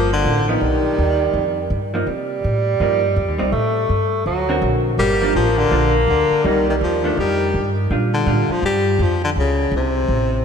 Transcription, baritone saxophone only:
0.13 0.50 D3 medium
0.48 1.57 D#3 medium
4.99 5.33 G3 loud
5.36 5.60 F3 medium
5.58 5.95 D3 medium
6.09 6.47 D3 medium
6.46 6.68 D#3 medium
6.70 6.75 D#3 medium
6.83 7.16 F3 medium
7.19 7.74 G3 medium
8.14 8.53 D3 medium
8.52 8.64 F3 medium
8.65 9.03 G3 medium
9.02 9.23 F3 medium
9.24 9.30 D3 medium
9.39 9.72 C#3 medium
9.76 10.45 C3 medium

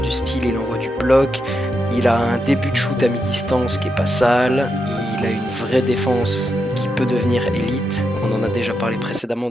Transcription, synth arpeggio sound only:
0.00 0.21 C2 loud
0.22 0.46 D#2 loud
0.47 0.71 C2 medium
0.72 0.96 A#2 medium
0.97 1.15 C2 medium
1.22 1.40 A#2 medium
1.47 1.71 G2 medium
1.73 1.90 G2 medium
1.97 2.21 G2 medium
2.22 2.33 G2 loud
2.47 2.71 G2 medium
2.72 2.90 B2 medium
2.97 3.15 B2 medium
3.22 3.33 G2 medium
3.47 3.71 F2 medium
3.72 3.90 G2 medium
3.97 4.21 G2 loud
4.22 4.46 B2 loud
4.47 4.71 G2 medium
4.72 4.90 G2 medium
4.97 5.15 B2 medium
5.22 5.33 G2 medium
5.47 5.71 G2 medium
5.73 5.90 G2 medium
5.97 6.21 G2 medium
6.23 6.33 G2 loud
6.47 6.71 G2 medium
6.72 6.90 B2 medium
6.98 7.15 B2 medium
7.22 7.33 G2 medium
7.47 7.71 F2 medium
7.72 7.90 G2 medium
7.97 8.21 G2 loud
8.22 8.46 B2 loud
8.47 8.71 G2 medium
8.72 8.90 G2 medium
8.97 9.15 B2 medium

